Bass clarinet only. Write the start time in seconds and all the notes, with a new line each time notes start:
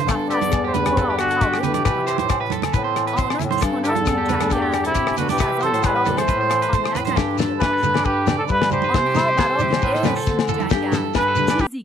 0.09 G2
0.42 E2
1.63 G2
1.86 C3
2.19 A2
2.74 A2
3.40 A2
3.62 G2
3.96 E2
5.17 G2
5.40 C3
5.72 A2
6.28 A2
6.95 A2
7.17 G2
7.61 G2
7.83 G2
8.50 G3
8.94 C3
9.39 C3
9.61 C3
9.82 A2
10.27 D3
10.71 G2
11.15 G2
11.36 G2